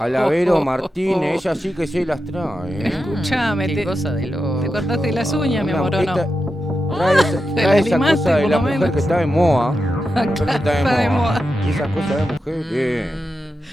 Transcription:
1.10 synth drone G2 D3, ambient pad D4, kick
1.32 open hi-hat
1.55 kick
1.77 open hi-hat
1.91 ambient pad A#4
2.00 kick
2.10 ambient pad G5
2.22 open hi-hat
2.44 kick
2.67 open hi-hat
2.89 kick
3.11 kick, open hi-hat
3.34 kick
3.46 open hi-hat
3.56 open hi-hat
3.79 kick
4.01 open hi-hat
4.23 kick
4.46 open hi-hat
4.68 kick
4.91 open hi-hat
5.13 kick
5.35 open hi-hat
5.58 kick
5.80 open hi-hat
6.03 kick
6.25 open hi-hat
6.47 kick
6.70 kick, open hi-hat
6.92 kick
7.04 open hi-hat
7.14 open hi-hat
7.37 kick
7.59 open hi-hat
7.82 kick
8.04 open hi-hat
8.26 acid bass G2, kick
8.38 acid bass G3
8.49 acid bass G3, open hi-hat
8.60 acid bass G2
8.71 acid bass D3, kick
8.83 acid bass G2
8.94 acid bass F2, open hi-hat
9.05 acid bass A#3
9.16 acid bass G2, kick
9.28 acid bass G2
9.38 acid bass F2, open hi-hat
9.50 acid bass A2
9.61 acid bass D3, kick
9.72 acid bass G2
9.83 acid bass F2, open hi-hat
9.95 acid bass A#3
10.05 acid bass G2, kick
10.17 acid bass G3
10.28 acid bass G3, kick, open hi-hat
10.40 acid bass G2
10.50 acid bass D3, kick
10.62 acid bass G2, open hi-hat
10.73 acid bass F2, open hi-hat
10.84 acid bass A#3
10.95 acid bass G2, kick
11.07 acid bass G2
11.17 acid bass F2, open hi-hat
11.29 acid bass A2
11.40 acid bass D3, kick
11.51 acid bass G2
11.62 acid bass F2, open hi-hat
11.74 acid bass A#3
11.84 acid bass G2, kick
11.96 acid bass G3
12.07 acid bass G3, open hi-hat
12.19 acid bass G2
12.29 acid bass D3, kick

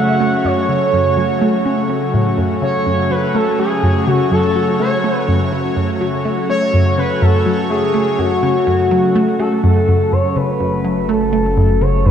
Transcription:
Already playing: analog synth pad C#3 F#3 A3 F#4 C#5, synth arpeggio sound A3, analog synth lead F#5
0.21 synth arpeggio sound A3
0.45 synth arpeggio sound F#2, analog synth lead C#5
0.69 synth arpeggio sound C#3
0.93 synth arpeggio sound F#2
1.17 synth arpeggio sound F#3
1.41 synth arpeggio sound A3
1.65 synth arpeggio sound C#4
1.89 synth arpeggio sound C#4
2.14 synth arpeggio sound A2
2.38 synth arpeggio sound F#2
2.62 synth arpeggio sound C#3, analog synth lead C#5
2.83 synth arpeggio sound F#2, analog synth pad C#5
3.11 synth arpeggio sound F#3, analog synth lead B4
3.35 synth arpeggio sound A3, analog synth lead A4
3.59 synth arpeggio sound A3, analog synth lead G#4
3.83 synth arpeggio sound F#2
4.07 synth arpeggio sound C#3, analog synth lead F#4
4.31 synth arpeggio sound F#2, analog synth lead A4
4.56 synth arpeggio sound F#3
4.80 synth arpeggio sound A3, analog synth lead C#5
5.04 synth arpeggio sound A3
5.28 synth arpeggio sound F#2
5.52 synth arpeggio sound C#3
5.77 synth arpeggio sound F#2
6.01 synth arpeggio sound F#3
6.25 synth arpeggio sound A3
6.49 synth arpeggio sound A3, analog synth lead C#5
6.70 synth arpeggio sound F#2, analog synth pad C#5
6.98 synth arpeggio sound C#3, analog synth lead B4
7.22 synth arpeggio sound F#2, analog synth lead A4
7.46 synth arpeggio sound F#3
7.70 synth arpeggio sound A3, analog synth lead G#4
7.94 synth arpeggio sound A3
8.19 synth arpeggio sound F#2, analog synth lead F#4
8.43 synth arpeggio sound C#3
8.67 synth arpeggio sound F#2
8.91 synth arpeggio sound F#3
9.15 synth arpeggio sound A3
9.40 synth arpeggio sound A3, analog synth lead A4
9.64 synth arpeggio sound F#2, analog synth lead A4
9.88 synth arpeggio sound F#2
10.12 analog synth bass F#1, synth arpeggio sound F#2, analog synth pad C#3, analog synth lead C#5
10.22 analog synth pad F#3 A3
10.36 synth arpeggio sound C#3, analog synth lead B4
10.57 synth arpeggio sound F#2, analog synth pad F#4
10.69 analog synth pad A4
10.84 synth arpeggio sound F#3
11.09 synth arpeggio sound A3, analog synth lead A4
11.33 synth arpeggio sound A3
11.57 synth arpeggio sound F#2
11.81 synth arpeggio sound C#3, analog synth lead C#5
12.05 synth arpeggio sound F#2, analog synth lead B4

